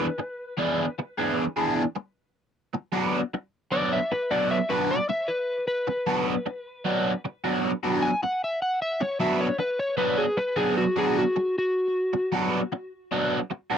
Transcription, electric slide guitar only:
0.00 0.94 B4 medium
3.72 3.91 D5 medium
3.93 4.11 E5 medium
4.12 4.31 B4 medium
4.31 4.50 D5 medium
4.51 4.70 E5 medium
4.70 4.89 B4 medium
4.91 5.09 D5 medium
5.09 5.29 E5 medium
5.28 5.66 B4 medium
5.68 7.21 B4 medium
8.03 8.22 G#5 medium
8.23 8.42 F#5 medium
8.44 8.62 E5 medium
8.62 8.81 F#5 medium
8.82 9.01 E5 medium
9.01 9.20 C#5 medium
9.20 9.40 E5 medium
9.41 9.59 C#5 medium
9.60 9.79 B4 medium
9.79 9.97 C#5 medium
9.98 10.17 B4 medium
10.18 10.37 G#4 medium
10.37 10.57 B4 medium
10.57 10.76 G#4 medium
10.78 10.97 F#4 medium
10.98 11.17 G#4 medium
11.19 11.56 F#4 medium
11.58 12.33 F#4 medium

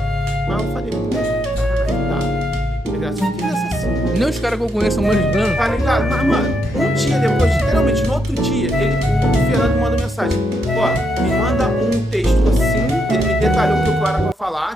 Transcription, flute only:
0.00 0.80 F5 medium
1.14 1.47 D#5 medium
1.46 1.57 C#5 medium
1.57 1.82 C#5 medium
1.85 1.93 D#5 medium
1.91 2.75 F5 medium
3.21 3.27 A#5 medium
3.42 3.51 G#5 medium
3.53 3.74 G#5 medium
3.72 4.16 D#5 medium
5.03 5.36 D#5 medium
5.34 5.70 D5 loud
5.69 5.79 C5 medium
5.79 6.02 C#5 medium
6.01 6.65 D5 medium
6.78 7.07 E5 medium
7.10 7.43 F#5 medium
7.42 7.63 E5 loud
7.62 8.05 C#5 medium
8.71 9.05 E5 medium
9.03 9.37 F#5 medium
9.35 9.55 E5 medium
9.57 9.97 C#5 medium
10.67 10.99 E5 medium
10.97 11.29 F#5 medium
11.29 11.51 E5 loud
11.50 11.93 C#5 medium
12.59 12.88 E5 medium
12.90 13.12 F#5 medium
13.11 13.22 E5 medium
13.23 13.41 E5 loud
13.43 14.32 F#5 medium

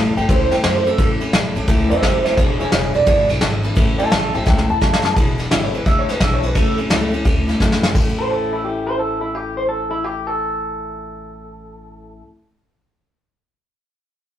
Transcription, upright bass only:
0.00 0.12 A1 loud
0.17 0.27 A1 medium
0.29 0.46 C#2 loud
0.51 0.61 E2 medium
0.64 0.91 F#2 medium
0.98 1.25 A1 loud
1.33 1.51 A1 medium
1.55 1.65 A1 medium
1.68 1.85 C#2 loud
1.91 2.00 E2 medium
2.03 2.38 F#1 medium
2.38 2.64 E1 loud
2.73 2.90 E1 loud
2.95 3.04 E1 medium
3.07 3.24 G#1 loud
3.29 3.39 B1 loud
3.41 3.68 G#1 medium
3.77 4.03 A1 loud
4.12 4.29 A1 medium
4.35 4.44 A1 loud
4.47 4.64 C#2 medium
4.69 4.79 E2 medium
4.82 5.08 F#2 loud
5.17 5.44 E1 loud
5.52 5.79 G#1 loud
5.86 6.13 D2 medium
6.21 6.56 B1 medium
6.56 6.83 A1 loud
6.91 7.18 C#2 loud
7.25 7.53 D2 loud
7.60 7.88 F#2 medium
7.95 12.20 A1 loud

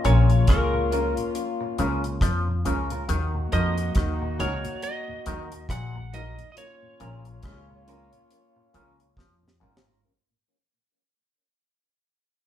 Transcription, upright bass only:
0.05 0.46 A#1 medium
0.48 1.13 C#2 loud
1.79 2.20 C#2 medium
2.21 2.63 F2 medium
2.66 3.07 C#2 medium
3.09 3.50 D#2 loud
3.53 3.94 F2 medium
3.96 4.37 D#2 loud
4.39 4.63 C#2 medium
5.26 5.68 D#2 medium
5.69 6.35 A#1 medium
7.01 7.42 A#1 medium
7.44 8.09 C#2 loud
8.74 9.15 C#2 medium
9.17 9.59 F2 loud
9.61 10.02 G#1 medium

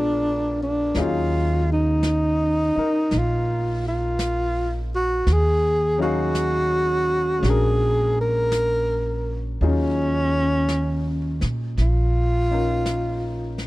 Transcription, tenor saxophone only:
0.00 0.63 D4 medium
0.63 1.03 D4 medium
1.01 1.71 F4 medium
1.73 3.19 D#4 medium
3.18 3.87 F4 medium
3.88 4.78 F4 medium
4.95 5.34 F#4 medium
5.32 6.02 G#4 medium
6.02 7.50 F#4 loud
7.49 8.19 G#4 medium
8.21 9.41 A#4 medium
9.64 11.40 C#4 medium
11.81 13.56 F4 medium

